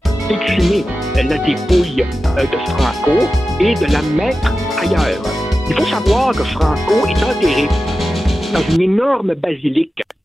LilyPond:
<<
  \new Staff \with { instrumentName = "String section" } { \time 4/4 \key e \major \tempo 4 = 110 <e' e''>4 r8 <fis' fis''>2 r8 | <gis' gis''>2.~ <gis' gis''>32 r32 <b b'>32 <cis' cis''>32 <dis' dis''>32 <e' e''>32 <fis' fis''>32 <gis' gis''>32 | <a' a''>4 r8 <b' b''>2 r8 | <gis' gis''>2.~ <gis' gis''>8 r8 | }
  \new Staff \with { instrumentName = "Clean electric guitar" } { \time 4/4 \key e \major r16 <cis' e' a'>16 <cis' e' a'>16 r8. <b fis' b'>16 <b fis' gis'>16 r8 <b fis' gis'>16 r8. <b fis' gis'>16 r16 | r16 <b dis' gis'>16 <b dis' gis'>16 r8. <b dis' gis'>16 <b dis' gis'>16 r8 <b dis' gis'>16 r8 <b dis' gis'>16 <b dis' gis'>16 r16 | r16 <cis' e' a'>16 <cis' e' a'>16 r8. <dis' fis' cis''>16 <dis' fis' b'>16 r8 <dis' fis' b'>16 r8. <dis' fis' b'>16 r16 | r16 <dis' gis' b'>16 <dis' gis' b'>16 r8. <dis' gis' b'>16 <dis' gis' b'>16 r8 <dis' gis' b'>16 r8. <dis' gis' b'>16 r16 | }
  \new Staff \with { instrumentName = "Tine electric piano" } { \time 4/4 \key e \major <a cis' e' gis'>8 <a cis' e' gis'>8 r8 <b dis' fis' g' gis'>4. r4 | <b dis' fis' gis'>8 <b dis' fis' b'>8 r8 <b dis' fis' gis'>4. r4 | <a cis' e' gis'>8 <a cis' e' gis'>8 r8 <gis b dis' fis'>4. r4 | <gis b dis' fis'>8 <gis b dis' fis'>8 r8 <gis b dis' fis'>4. r4 | }
  \new Staff \with { instrumentName = "Fingered electric bass" } { \clef bass \time 4/4 \key e \major fis,,8 r16 fis,16 r8 gis,,8 r16 gis,,16 gis,8 gis,16 r16 cis,16 fis,,16 | e,,8 r16 e,16 r8 gis,,8 r16 e,,16 e,8 e,16 r16 b,,16 e,,16 | fis,,8 r16 fis,16 r8 gis,,8 r16 gis,,16 gis,8 gis,16 r16 cis,16 fis,,16 | e,,8 r16 e,16 r8 gis,,8 r16 e,,16 e,8 e,16 r16 b,,16 e,,16 | }
  \new DrumStaff \with { instrumentName = "Drums" } \drummode { \time 4/4 <hh bd>16 hh8 hh16 <hh bd sn>16 hh8 hh16 <hh bd>16 hh8 hh16 <hh bd sn>16 hh8 hh16 | <hh bd>16 hh8 hh16 <hh bd sn>16 hh8 hh16 <hh bd>16 hh8 hh16 <hh bd sn>16 hh8 hh16 | <hh bd>16 hh16 hho16 hh16 <hh bd sn>16 hh16 hho16 hh16 <hh bd>16 hh16 hho16 hh16 <hh bd sn>16 hh16 hho16 hh16 | <hh bd>16 hh16 hho16 hh16 <hh bd sn>16 hh16 hho16 hh16 <bd sn>16 sn16 sn16 sn16 <bd sn>16 sn16 sn16 sn16 | }
>>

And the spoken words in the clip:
d'exhumer la dépouille euh, de Franco et de la mettre ailleurs. Il faut savoir que Franco est enterré dans une énorme basilique